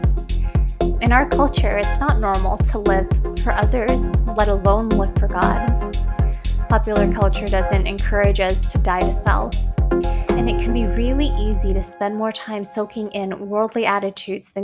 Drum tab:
HH |--o---o---o---o-|--o---o---o---o-|--o---o---o---o-|--o---o---o---o-|
CP |----------------|----------------|----------------|----------------|
SD |----------------|----------------|----------------|----------------|
FT |----------------|----------------|----------------|----------------|
BD |o---o---o---o---|o---o---o---o---|o---o---o---o---|o---o---o---o---|

HH |--oo--o---o---o-|----------------|----------------|
CP |----------------|x---------------|----------------|
SD |----------------|o---------------|----------------|
FT |----------------|o---------------|----------------|
BD |o---o---o---o---|----------------|----------------|